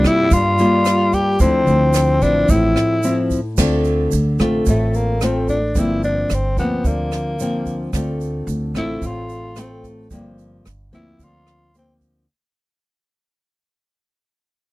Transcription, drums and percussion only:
0.04 kick, cross-stick, closed hi-hat, shaker
0.31 kick, closed hi-hat, shaker
0.58 closed hi-hat, shaker
0.85 cross-stick, closed hi-hat, shaker
1.13 kick, closed hi-hat, shaker
1.39 kick, closed hi-hat, shaker
1.67 closed hi-hat, shaker
1.94 cross-stick, closed hi-hat, shaker
2.21 kick, closed hi-hat, shaker
2.49 kick, closed hi-hat, shaker
2.76 cross-stick, closed hi-hat, shaker
3.03 closed hi-hat, shaker
3.31 kick, closed hi-hat, shaker
3.57 kick, cross-stick, crash, shaker
3.84 closed hi-hat, shaker
4.12 closed hi-hat, shaker
4.39 kick, cross-stick, closed hi-hat, shaker
4.66 kick, closed hi-hat, shaker
4.94 closed hi-hat, shaker
5.21 cross-stick, closed hi-hat, shaker
5.48 kick, closed hi-hat, shaker
5.75 kick, closed hi-hat, shaker
6.03 closed hi-hat, shaker
6.30 cross-stick, closed hi-hat, shaker
6.57 kick, closed hi-hat, shaker
6.84 kick, closed hi-hat, shaker
7.12 cross-stick, closed hi-hat, shaker
7.39 closed hi-hat, shaker
7.66 kick, closed hi-hat, shaker
7.93 kick, cross-stick, closed hi-hat, shaker
8.20 closed hi-hat, shaker
8.47 closed hi-hat, shaker
8.75 kick, cross-stick, closed hi-hat, shaker
9.02 kick, closed hi-hat, shaker
9.29 closed hi-hat, shaker
9.56 cross-stick, closed hi-hat, shaker
9.83 kick, closed hi-hat, shaker
10.11 kick, closed hi-hat, shaker
10.38 closed hi-hat, shaker
10.65 cross-stick, closed hi-hat, shaker
10.92 kick, closed hi-hat, shaker
11.19 kick, closed hi-hat, shaker
11.47 cross-stick, shaker
11.74 closed hi-hat, shaker
12.01 kick, closed hi-hat, shaker

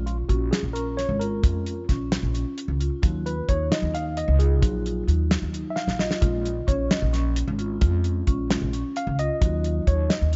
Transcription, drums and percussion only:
0.07 closed hi-hat
0.29 kick, closed hi-hat
0.53 snare, closed hi-hat
0.75 closed hi-hat, shaker
0.99 snare, closed hi-hat
1.21 closed hi-hat
1.44 kick, closed hi-hat, shaker
1.66 closed hi-hat
1.89 kick, snare, closed hi-hat
2.12 snare, closed hi-hat
2.34 closed hi-hat, shaker
2.58 closed hi-hat
2.81 closed hi-hat
3.03 kick, closed hi-hat, shaker
3.26 closed hi-hat
3.49 kick, closed hi-hat
3.72 snare, closed hi-hat
3.95 closed hi-hat, shaker
4.17 closed hi-hat
4.40 closed hi-hat
4.63 kick, closed hi-hat, shaker
4.86 closed hi-hat, shaker
5.08 closed hi-hat
5.31 snare, closed hi-hat
5.54 closed hi-hat
5.76 snare
5.88 snare
5.99 snare
6.11 snare
6.22 kick, closed hi-hat, shaker
6.46 closed hi-hat
6.68 kick, closed hi-hat
6.91 snare, closed hi-hat
7.13 snare, closed hi-hat, shaker
7.36 closed hi-hat
7.59 closed hi-hat
7.81 kick, closed hi-hat, shaker
8.04 closed hi-hat
8.27 kick, closed hi-hat
8.50 snare, closed hi-hat
8.73 closed hi-hat, shaker
8.96 closed hi-hat
9.19 closed hi-hat
9.42 kick, closed hi-hat, shaker
9.64 closed hi-hat
9.87 kick, closed hi-hat
10.10 snare, closed hi-hat

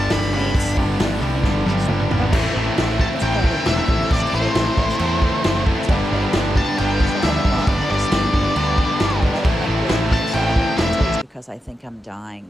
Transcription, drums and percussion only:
0.10 snare, open hi-hat
0.55 kick, open hi-hat
0.77 kick
1.00 snare, open hi-hat
1.44 kick, snare
1.66 high tom
1.89 mid tom
2.00 mid tom
2.11 floor tom
2.22 floor tom
2.33 kick, crash
2.78 snare, crash
2.89 snare
3.00 kick
3.21 crash
3.44 kick
3.66 snare, crash
3.88 kick
4.11 kick, crash
4.55 snare, crash
4.77 kick
4.99 crash
5.22 kick
5.44 snare, crash
5.67 kick
5.89 kick, crash
6.33 snare, crash
6.56 kick
6.78 crash
7.00 kick
7.22 snare, crash
7.45 kick
7.57 snare
7.67 kick, crash
8.12 snare, crash
8.23 snare
8.34 kick
8.56 crash
8.78 kick
9.00 snare, crash
9.23 kick
9.34 snare
9.45 kick, crash
9.89 snare, crash
10.11 kick
10.33 crash
10.56 kick
10.78 snare, crash
11.01 kick

